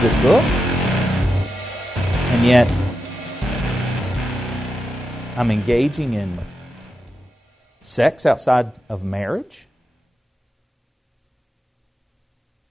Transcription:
Already playing: distorted electric guitar F2 C3 F3
0.12 picked electric bass D1, distorted electric guitar D2 A2 D3, kick, crash
0.33 snare
0.49 picked electric bass F1, distorted electric guitar F2 C3 F3, kick, crash
0.85 picked electric bass B0, distorted electric guitar B1 F#2, crash
1.05 picked electric bass B0, distorted electric guitar B1 F#2
1.23 kick, crash
1.59 crash
1.96 picked electric bass B0, distorted electric guitar B1 F#2, crash
2.14 picked electric bass F1, distorted electric guitar F2 C3 F3, kick
2.32 crash
2.52 picked electric bass B0, distorted electric guitar B1 F#2
2.69 kick, snare, crash
3.05 crash
3.25 snare
3.41 picked electric bass C1, distorted electric guitar C2 G2, kick, crash
3.60 picked electric bass B0, distorted electric guitar B1 F#2 B2, kick
3.78 crash
3.98 picked electric bass B0, distorted electric guitar B1 F#2
4.14 picked electric bass B0, distorted electric guitar B1 F#2 B2, kick, crash
4.51 crash
4.87 crash
5.24 crash
5.43 picked electric bass F1, distorted electric guitar F2 C3 F3, kick
5.60 snare, crash
5.98 picked electric bass D1, distorted electric guitar D2 A2 D3, kick, crash
6.34 picked electric bass F1, distorted electric guitar F2 C3 F3, kick, crash
6.71 picked electric bass B0, distorted electric guitar B1 F#2, crash
6.90 picked electric bass B0, distorted electric guitar B1 F#2
7.07 kick, crash
7.44 crash
7.81 picked electric bass B0, distorted electric guitar B1 F#2, crash
7.99 picked electric bass F1, distorted electric guitar F2 C3 F3, kick
8.17 crash
8.36 picked electric bass B0, distorted electric guitar B1 F#2
8.53 picked electric bass D1, distorted electric guitar D2 A2 D3, snare, crash
8.90 picked electric bass F#1, distorted electric guitar F#2 C#3 F#3, kick, crash
9.11 snare
9.26 crash
9.63 picked electric bass E1, distorted electric guitar E2 B2 E3, kick, crash

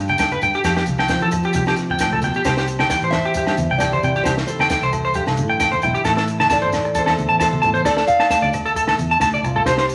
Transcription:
Already playing: fingered electric bass G2, nylon-string guitar G2 D3 G3 G4
0.08 clean electric guitar G5, high conga, maracas
0.18 fingered electric bass G2, nylon-string guitar D3, clean electric guitar G5, kick, snare, low agogo, maracas
0.31 clean electric guitar B4, high conga, maracas
0.42 fingered electric bass G2, nylon-string guitar D4, clean electric guitar G5, low conga, maracas
0.54 clean electric guitar G4, maracas
0.64 nylon-string guitar F2, fingered electric bass F2, clean electric guitar G4, kick, snare, low agogo, maracas
0.75 clean electric guitar G4, snare, maracas
0.86 fingered electric bass C2, nylon-string guitar G3, high conga, maracas
0.98 clean electric guitar G5, snare, low agogo, maracas
1.08 nylon-string guitar F3 C4, clean electric guitar G5, kick, snare, maracas
1.20 fingered electric bass F3, clean electric guitar A4, maracas
1.31 high conga, low conga, low agogo, maracas
1.43 clean electric guitar G4, maracas
1.53 fingered electric bass C2, nylon-string guitar C3, clean electric guitar G4, kick, high conga, maracas
1.66 clean electric guitar G4, snare, low agogo, maracas
1.76 nylon-string guitar G4, snare, maracas
1.90 clean electric guitar G5, high conga, low conga
1.99 nylon-string guitar A2, clean electric guitar G5, kick, snare, low agogo, maracas
2.12 fingered electric bass C#2, clean electric guitar A4, high conga
2.22 nylon-string guitar B2, clean electric guitar G5, snare, low conga, maracas
2.34 clean electric guitar G4, maracas
2.44 fingered electric bass C2, nylon-string guitar C3, clean electric guitar G4, steel-string acoustic guitar G4 C5, kick, snare, low agogo, maracas
2.57 clean electric guitar G4, snare, maracas
2.68 maracas
2.79 clean electric guitar G5, snare, high conga, low agogo
2.90 nylon-string guitar E3, clean electric guitar G5, kick, snare, maracas
3.02 fingered electric bass A1, clean electric guitar C5, maracas
3.10 steel-string acoustic guitar C5 E5, snare, low conga, low agogo, maracas
3.24 clean electric guitar G4, maracas
3.34 nylon-string guitar G2, clean electric guitar G4, kick, maracas
3.47 fingered electric bass G2, clean electric guitar G4, snare, low agogo, maracas
3.57 fingered electric bass E2, high conga, maracas
3.70 fingered electric bass C2, clean electric guitar G5
3.78 nylon-string guitar E3, steel-string acoustic guitar G4 D5, clean electric guitar G5, kick, snare, low agogo, maracas
3.92 clean electric guitar C5, high conga, maracas
4.03 fingered electric bass C3, nylon-string guitar E4, clean electric guitar G5, low conga, maracas
4.15 fingered electric bass C2, clean electric guitar G4, maracas
4.24 fingered electric bass C2, nylon-string guitar C3, steel-string acoustic guitar G4 C5, clean electric guitar G4, kick, snare, low agogo, maracas
4.37 snare, maracas
4.47 steel-string acoustic guitar A4 C5, maracas
4.59 clean electric guitar G5, snare, high conga, low agogo
4.70 nylon-string guitar E3, clean electric guitar G5, kick, snare, maracas
4.82 fingered electric bass C2, clean electric guitar C5, maracas
4.93 low conga, low agogo, maracas
5.05 clean electric guitar C5, maracas
5.14 nylon-string guitar G2, clean electric guitar G4, kick, maracas
5.26 fingered electric bass C2, snare, low agogo, maracas
5.37 fingered electric bass A2, high conga, maracas
5.50 clean electric guitar G5
5.60 nylon-string guitar E3, clean electric guitar G5, kick, snare, low agogo, maracas
5.72 clean electric guitar C5, high conga, maracas
5.82 fingered electric bass B1, nylon-string guitar E4, clean electric guitar G5, low conga, maracas
5.95 clean electric guitar G4, maracas
6.04 fingered electric bass A1, nylon-string guitar A2, clean electric guitar A4, kick, snare, low agogo, maracas
6.17 clean electric guitar A4, snare, maracas
6.28 maracas
6.40 clean electric guitar A5, snare, high conga, low agogo
6.50 nylon-string guitar E3, steel-string acoustic guitar A4 D5, clean electric guitar A5, kick, snare, maracas
6.62 fingered electric bass G1, clean electric guitar C5, maracas
6.72 snare, low conga, low agogo, maracas
6.84 muted clean electric guitar stroke, maracas
6.95 nylon-string guitar E2, clean electric guitar A4, steel-string acoustic guitar A4, kick, maracas
6.99 steel-string acoustic guitar C5
7.06 fingered electric bass E2, clean electric guitar A4, snare, low agogo, maracas
7.18 fingered electric bass D2, high conga, maracas
7.29 fingered electric bass A1, clean electric guitar A5
7.40 nylon-string guitar B2, steel-string acoustic guitar A4 C5, clean electric guitar A5, kick, snare, low agogo, maracas
7.53 high conga
7.62 fingered electric bass A2, nylon-string guitar C3, clean electric guitar A5, low conga, maracas
7.74 fingered electric bass A1, clean electric guitar C5, maracas
7.85 fingered electric bass D2, clean electric guitar A4, steel-string acoustic guitar A4 D5, muted nylon-string guitar stroke, kick, snare, low agogo, maracas
7.97 clean electric guitar A4, snare
8.07 steel-string acoustic guitar D5 F5, low conga, maracas
8.19 clean electric guitar A5, snare, low agogo
8.30 nylon-string guitar A3, clean electric guitar A5, kick, snare, maracas
8.42 fingered electric bass D2, clean electric guitar D5, high conga, maracas
8.53 low conga, low agogo, maracas
8.65 clean electric guitar A4, maracas
8.76 nylon-string guitar A2, clean electric guitar A4, kick, maracas
8.87 fingered electric bass D2, clean electric guitar A4, snare, low agogo
8.98 fingered electric bass E2, high conga, maracas
9.11 clean electric guitar A5, maracas
9.20 fingered electric bass D2, nylon-string guitar A3, clean electric guitar A5, kick, snare, high conga, low agogo, maracas
9.34 clean electric guitar D5, high conga, maracas
9.43 fingered electric bass C2, nylon-string guitar F4, muted clean electric guitar stroke, low conga, maracas
9.56 clean electric guitar A4, low conga
9.66 fingered electric bass C2, nylon-string guitar C3, steel-string acoustic guitar G4 C5, clean electric guitar C5, kick, snare, low agogo, maracas
9.78 clean electric guitar C5, snare, maracas
9.89 maracas

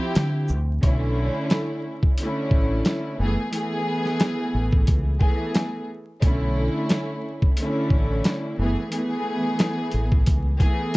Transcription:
Already playing: string section F3 C4 E4 G4
0.15 fingered electric bass D3, snare, closed hi-hat
0.48 fingered electric bass D2, shaker
0.81 fingered electric bass B1, string section D3 A3 C#4 E4, kick, closed hi-hat
1.50 snare, closed hi-hat
2.03 kick
2.18 string section D3 A3 C#4, closed hi-hat
2.22 string section E4
2.51 fingered electric bass A1, kick
2.85 snare, closed hi-hat
3.18 fingered electric bass F#1, string section E3 A3 B3 G#4
3.50 string section E3 A3 B3 G#4, closed hi-hat
4.05 snare
4.20 snare, closed hi-hat
4.54 fingered electric bass A1
4.72 kick
4.87 fingered electric bass C#2, kick, closed hi-hat
5.19 string section E3 A3 B3 G#4, kick
5.55 snare, closed hi-hat
6.21 fingered electric bass B1, string section D3 A3 C#4 E4, kick, closed hi-hat
6.89 snare, closed hi-hat
7.42 kick
7.57 string section D3 A3 C#4, closed hi-hat
7.61 string section E4
7.90 fingered electric bass A1, kick
8.24 snare, closed hi-hat
8.57 fingered electric bass F#1, string section E3 A3 B3 G#4
8.89 string section E3 A3 B3 G#4, closed hi-hat
9.59 snare, closed hi-hat
9.91 fingered electric bass A1, closed hi-hat
10.12 kick
10.26 fingered electric bass C#2, kick, closed hi-hat
10.58 string section E3 A3 B3 G#4, kick, closed hi-hat

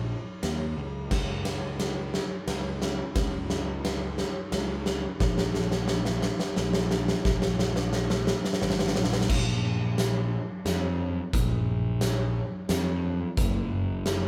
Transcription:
Already playing: picked electric bass A#1
0.43 picked electric bass D#2, snare, ride
0.77 picked electric bass C#2
1.11 picked electric bass C#2, kick, snare, crash
1.45 snare, ride
1.80 snare, ride
2.14 snare
2.47 picked electric bass C#2, snare, ride
2.82 snare
3.15 picked electric bass C#2, kick, snare, ride
3.50 snare
3.85 snare, ride
4.18 snare
4.52 picked electric bass C#2, snare, ride
4.86 snare
5.20 picked electric bass A#1, kick, snare
5.38 snare
5.55 snare
5.71 snare
5.88 snare
6.05 snare
6.22 snare
6.40 snare
6.56 picked electric bass A#1, snare
6.74 snare
6.91 snare
7.08 snare
7.25 picked electric bass A#1, kick, snare
7.42 snare
7.59 snare
7.76 snare
7.93 snare
8.10 snare
8.27 snare
8.45 snare
8.53 snare
8.62 picked electric bass G#1, snare
8.70 snare
8.79 snare
8.88 snare
8.96 picked electric bass A#1, snare
9.04 snare
9.13 snare
9.21 snare
9.30 picked electric bass A#1, kick, crash
9.98 snare, closed hi-hat
10.65 picked electric bass F2, snare, closed hi-hat
11.33 picked electric bass A#1, kick, closed hi-hat
12.01 snare, closed hi-hat
12.69 picked electric bass F2, snare, closed hi-hat
13.37 picked electric bass F#1, kick, closed hi-hat
14.06 snare, closed hi-hat

